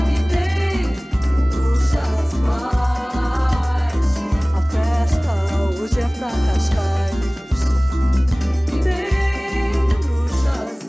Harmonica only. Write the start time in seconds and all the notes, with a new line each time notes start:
Already playing: G5
0.75 F5
1.15 E5
1.95 G4 A#4 D5
2.75 C5
3.54 A#4
3.95 C5
4.34 G4 C5 E5
4.74 G4 A#4 D5
5.14 F5
5.94 C5 E5 G5
7.13 F5
7.53 E5
8.33 G4 A#4 D5
9.12 C5
9.93 A#4
10.33 F4 A4 C5